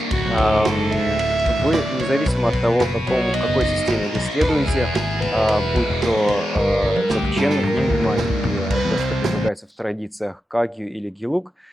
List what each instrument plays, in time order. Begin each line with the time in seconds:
Already playing: distorted electric guitar G3 A#3 D4
0.11 picked electric bass D1, distorted electric guitar D2, violin F#4, kick, ride
0.25 picked electric bass B1
0.38 picked electric bass D1, violin A4, kick, ride
0.52 high conga
0.65 picked electric bass F#1, distorted electric guitar F#4, snare, ride
0.91 distorted electric guitar A3, violin E5, ride, low conga
1.07 picked electric bass D1
1.18 distorted electric guitar A2, ride
1.45 distorted electric guitar D3, kick, ride, high conga
1.59 picked electric bass D1
1.72 distorted electric guitar A3, violin D5, snare, ride
1.87 high conga
1.99 distorted electric guitar D3, violin C#5, ride, high conga, low conga
2.26 picked electric bass B1, distorted electric guitar B2, violin B4, kick, ride
2.53 picked electric bass B1, kick, ride
2.67 high conga
2.80 picked electric bass F#1, distorted electric guitar B4, snare, ride
3.06 picked electric bass B1, distorted electric guitar F#4, violin C#5, ride, low conga
3.33 distorted electric guitar B3, violin D#5, ride
3.48 picked electric bass F#1
3.60 distorted electric guitar D#4, kick, ride, high conga
3.87 picked electric bass G#1, distorted electric guitar F#4, snare, ride
4.02 snare, high conga
4.15 picked electric bass B1, distorted electric guitar D#4, ride, high conga, low conga
4.41 picked electric bass E1, distorted electric guitar E2, violin B4, kick, ride
4.48 violin A4
4.54 picked electric bass C#2, violin B4
4.67 picked electric bass E1, violin G#4, kick, ride
4.82 high conga
4.94 picked electric bass G#1, distorted electric guitar E4, snare, ride
5.20 distorted electric guitar B3, violin B4, ride, low conga
5.35 picked electric bass E1
5.47 distorted electric guitar E3, violin B4, ride
5.75 distorted electric guitar G#3, kick, ride, high conga
5.90 picked electric bass E1
6.02 distorted electric guitar B3, snare, ride
6.16 snare, high conga
6.28 distorted electric guitar G#3, ride, high conga, low conga
6.56 picked electric bass G1, distorted electric guitar G2, violin A#4, kick
6.69 kick
6.83 picked electric bass G1, violin A#4, kick, low conga
6.96 high tom, high conga
7.10 picked electric bass D2, distorted electric guitar G4, violin G4, snare
7.23 kick
7.36 picked electric bass G2, distorted electric guitar D4, violin A4, snare, low conga
7.50 snare
7.63 distorted electric guitar G3, violin A#4, mid tom
7.77 picked electric bass D2, mid tom
7.90 distorted electric guitar A#3, kick, high conga
8.03 mid tom
8.17 picked electric bass E1, distorted electric guitar D4, snare
8.30 kick, high conga
8.43 picked electric bass B1, distorted electric guitar A#3, floor tom, high conga, low conga
8.57 floor tom
8.69 picked electric bass C2, distorted electric guitar C3 G3, violin B4, kick, crash
8.73 distorted electric guitar C4
8.84 picked electric bass E2
8.97 picked electric bass C2, violin C5, closed hi-hat
9.11 high conga
9.24 picked electric bass A1, snare, closed hi-hat